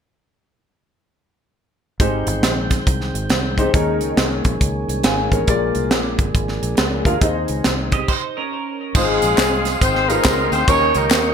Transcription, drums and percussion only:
2.00 kick loud
2.00 closed hi-hat medium
2.27 closed hi-hat medium
2.43 snare medium
2.43 closed hi-hat medium
2.71 kick medium
2.71 snare soft
2.71 closed hi-hat medium
2.87 kick medium
2.87 closed hi-hat medium
3.01 snare soft
3.15 closed hi-hat medium
3.30 snare loud
3.30 closed hi-hat medium
3.58 kick medium
3.58 closed hi-hat medium
3.74 kick loud
3.74 closed hi-hat medium
4.01 closed hi-hat medium
4.17 snare medium
4.17 closed hi-hat medium
4.45 kick medium
4.45 closed hi-hat medium
4.61 kick medium
4.61 closed hi-hat medium
4.89 closed hi-hat medium
5.03 snare loud
5.03 closed hi-hat medium
5.32 kick medium
5.32 closed hi-hat medium
5.47 kick loud
5.47 closed hi-hat medium
5.75 closed hi-hat medium
5.91 snare loud
5.91 closed hi-hat medium
6.19 kick medium
6.19 closed hi-hat medium
6.35 kick medium
6.35 closed hi-hat medium
6.48 snare soft
6.63 closed hi-hat medium
6.77 snare loud
6.77 closed hi-hat medium
7.05 kick medium
7.05 closed hi-hat medium
7.21 kick loud
7.21 closed hi-hat medium
7.48 closed hi-hat medium
7.64 snare medium
7.64 closed hi-hat medium
7.92 kick medium
7.92 closed hi-hat medium
8.08 kick medium
8.08 crash medium
8.95 kick loud
8.95 crash loud
8.95 tambourine medium
9.22 closed hi-hat medium
9.22 tambourine medium
9.38 snare loud
9.38 clap loud
9.38 closed hi-hat medium
9.38 tambourine loud
9.65 snare soft
9.65 closed hi-hat medium
9.65 tambourine medium
9.81 kick loud
9.81 closed hi-hat loud
9.81 tambourine medium
9.95 snare soft
10.10 closed hi-hat medium
10.10 tambourine medium
10.24 kick medium
10.24 snare loud
10.24 clap loud
10.24 closed hi-hat medium
10.24 tambourine loud
10.52 closed hi-hat medium
10.52 tambourine medium
10.68 kick loud
10.68 closed hi-hat loud
10.68 tambourine medium
10.95 closed hi-hat medium
10.95 tambourine medium
11.11 snare loud
11.11 clap loud
11.11 closed hi-hat medium
11.11 tambourine loud

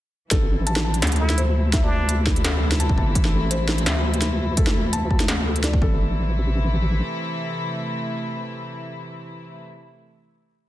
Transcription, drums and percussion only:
0.31 kick loud
0.31 snare medium
0.31 closed hi-hat medium
0.67 closed hi-hat medium
0.76 snare medium
0.94 closed hi-hat soft
1.02 snare loud
1.02 closed hi-hat medium
1.07 closed hi-hat medium
1.12 closed hi-hat medium
1.16 closed hi-hat soft
1.30 snare medium
1.30 closed hi-hat soft
1.38 closed hi-hat medium
1.73 kick loud
1.73 snare medium
1.73 closed hi-hat medium
2.09 closed hi-hat medium
2.27 kick medium
2.27 snare medium
2.36 closed hi-hat soft
2.44 snare loud
2.44 closed hi-hat medium
2.72 snare medium
2.72 closed hi-hat soft
2.80 closed hi-hat medium
2.89 kick loud
2.98 kick medium
3.15 kick loud
3.15 closed hi-hat medium
3.25 snare medium
3.51 closed hi-hat medium
3.69 snare medium
3.78 closed hi-hat soft
3.86 snare loud
3.86 closed hi-hat medium
4.14 closed hi-hat soft
4.22 snare soft
4.22 closed hi-hat medium
4.57 kick loud
4.57 closed hi-hat medium
4.67 snare medium
4.93 closed hi-hat medium
5.11 kick medium
5.20 snare medium
5.20 closed hi-hat soft
5.28 snare loud
5.28 closed hi-hat medium
5.56 closed hi-hat soft
5.64 snare medium
5.64 closed hi-hat medium
5.73 kick loud
5.82 kick loud

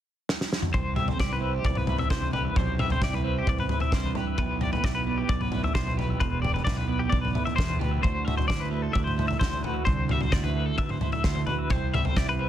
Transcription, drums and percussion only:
0.29 snare medium
0.41 snare medium
0.53 snare medium
0.62 mid tom medium
0.74 kick loud
0.74 floor tom medium
0.96 floor tom medium
0.96 mid tom medium
1.08 floor tom medium
1.19 kick medium
1.19 snare medium
1.19 mid tom medium
1.64 kick loud
1.64 floor tom medium
1.75 mid tom medium
1.87 floor tom medium
1.87 mid tom medium
1.98 floor tom medium
2.10 kick loud
2.10 snare medium
2.22 floor tom medium
2.33 floor tom medium
2.56 kick medium
2.56 floor tom medium
2.79 floor tom medium
2.79 mid tom medium
2.90 floor tom medium
3.02 kick loud
3.02 snare medium
3.02 mid tom medium
3.13 floor tom medium
3.47 kick loud
3.47 floor tom medium
3.58 mid tom medium
3.69 floor tom medium
3.69 mid tom medium
3.80 floor tom medium
3.92 kick loud
3.92 snare medium
4.04 floor tom medium
4.15 floor tom medium
4.38 kick loud
4.38 floor tom medium
4.61 floor tom medium
4.61 mid tom medium
4.73 floor tom medium
4.84 kick loud
4.84 snare medium
4.84 mid tom medium
5.29 kick loud
5.29 floor tom medium
5.41 mid tom medium
5.52 floor tom medium
5.52 mid tom medium
5.64 floor tom medium
5.75 kick loud
5.75 snare medium
5.87 floor tom medium
5.99 floor tom medium
6.21 kick loud
6.21 floor tom medium
6.45 floor tom medium
6.45 mid tom medium
6.56 floor tom medium
6.67 kick loud
6.67 snare medium
6.67 mid tom medium
6.78 floor tom medium
7.12 kick loud
7.12 floor tom medium
7.25 mid tom medium
7.35 floor tom medium
7.35 mid tom medium
7.47 floor tom medium
7.58 kick loud
7.58 snare medium
7.70 floor tom medium
7.81 floor tom medium
8.04 kick loud
8.04 floor tom medium
8.28 floor tom medium
8.28 mid tom medium
8.38 floor tom medium
8.50 kick medium
8.50 snare medium
8.50 mid tom medium
8.95 kick loud
8.95 floor tom medium
9.07 mid tom medium
9.19 floor tom medium
9.19 mid tom medium
9.31 floor tom medium
9.41 kick loud
9.41 snare medium
9.53 floor tom medium
9.64 floor tom medium
9.86 kick loud
9.86 floor tom medium
10.09 floor tom medium
10.09 mid tom medium
10.21 floor tom medium
10.32 kick loud
10.32 snare medium
10.32 mid tom medium
10.44 floor tom medium
10.78 kick loud
10.78 floor tom medium
10.89 mid tom medium
11.01 floor tom medium
11.01 mid tom medium
11.12 floor tom medium
11.24 kick loud
11.24 snare medium
11.35 floor tom medium
11.47 floor tom medium
11.70 kick loud
11.70 floor tom medium
11.94 floor tom medium
11.94 mid tom medium
12.05 floor tom medium
12.16 kick loud
12.16 snare medium
12.16 mid tom medium

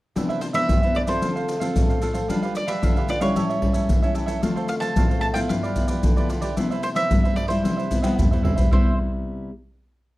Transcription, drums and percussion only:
0.16 pandeiro medium
0.16 maracas medium
0.16 surdo medium
0.30 pandeiro soft
0.30 maracas soft
0.42 pandeiro medium
0.42 maracas medium
0.54 pandeiro medium
0.54 maracas medium
0.69 pandeiro medium
0.69 maracas medium
0.69 surdo medium
0.83 pandeiro soft
0.83 maracas soft
0.95 pandeiro medium
1.07 pandeiro medium
1.07 maracas medium
1.22 pandeiro medium
1.22 maracas medium
1.22 surdo soft
1.37 pandeiro soft
1.37 maracas soft
1.49 pandeiro medium
1.49 maracas medium
1.61 pandeiro medium
1.61 maracas medium
1.76 pandeiro medium
1.76 maracas medium
1.76 surdo medium
1.90 pandeiro soft
1.90 maracas soft
2.02 pandeiro medium
2.02 maracas medium
2.15 pandeiro medium
2.15 maracas medium
2.30 pandeiro medium
2.30 maracas medium
2.30 surdo medium
2.43 pandeiro soft
2.43 maracas soft
2.55 pandeiro medium
2.55 maracas medium
2.68 pandeiro medium
2.68 maracas medium
2.83 pandeiro medium
2.83 maracas medium
2.83 surdo medium
2.97 pandeiro soft
2.97 maracas soft
3.09 pandeiro medium
3.09 maracas medium
3.21 pandeiro medium
3.21 maracas medium
3.36 pandeiro medium
3.36 maracas medium
3.36 surdo soft
3.50 pandeiro soft
3.50 maracas soft
3.62 pandeiro medium
3.62 surdo medium
3.74 pandeiro medium
3.74 maracas medium
3.89 pandeiro medium
3.89 maracas medium
3.89 surdo medium
4.03 pandeiro soft
4.03 maracas soft
4.15 pandeiro soft
4.15 maracas medium
4.28 pandeiro medium
4.28 maracas medium
4.43 pandeiro medium
4.43 maracas medium
4.43 surdo medium
4.57 pandeiro soft
4.57 maracas soft
4.68 pandeiro medium
4.68 maracas medium
4.82 pandeiro medium
4.82 maracas medium
4.96 pandeiro medium
4.96 maracas medium
4.96 surdo medium
5.11 pandeiro soft
5.11 maracas soft
5.23 pandeiro medium
5.35 pandeiro medium
5.35 maracas medium
5.50 pandeiro medium
5.50 maracas medium
5.50 surdo soft
5.64 pandeiro soft
5.64 maracas soft
5.76 pandeiro medium
5.76 maracas medium
5.76 surdo medium
5.88 pandeiro medium
5.88 maracas medium
6.03 pandeiro medium
6.03 maracas medium
6.03 surdo medium
6.17 pandeiro soft
6.17 maracas soft
6.30 pandeiro medium
6.30 maracas medium
6.42 pandeiro medium
6.42 maracas medium
6.57 pandeiro medium
6.57 maracas medium
6.57 surdo medium
6.71 pandeiro soft
6.71 maracas soft
6.83 pandeiro medium
6.83 maracas medium
6.96 pandeiro medium
6.96 maracas medium
7.11 pandeiro medium
7.11 maracas medium
7.11 surdo medium
7.25 pandeiro soft
7.25 maracas soft
7.37 pandeiro medium
7.50 pandeiro medium
7.50 maracas medium
7.65 pandeiro medium
7.65 maracas medium
7.65 surdo soft
7.79 pandeiro soft
7.79 maracas soft
7.91 pandeiro medium
7.91 maracas medium
7.91 surdo medium
8.04 pandeiro medium
8.04 tamborim medium
8.04 maracas medium
8.19 surdo medium
8.19 pandeiro medium
8.19 maracas medium
8.19 surdo medium
8.33 pandeiro soft
8.33 maracas soft
8.45 surdo medium
8.45 pandeiro medium
8.58 pandeiro soft
8.58 maracas medium
8.58 surdo medium
8.72 surdo medium

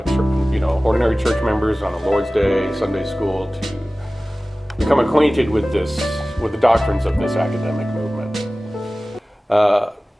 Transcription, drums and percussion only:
0.06 brush sweep soft
0.06 snare soft
1.25 brush sweep soft
1.25 snare soft
1.25 hi-hat pedal medium
2.44 brush sweep soft
3.62 brush sweep soft
3.62 snare soft
3.62 hi-hat pedal soft
4.80 brush sweep soft
4.80 snare soft
5.98 brush sweep soft
5.98 snare soft
5.98 hi-hat pedal soft
6.76 snare soft
7.16 brush sweep soft
8.34 brush sweep soft
8.34 snare soft
8.34 hi-hat pedal soft

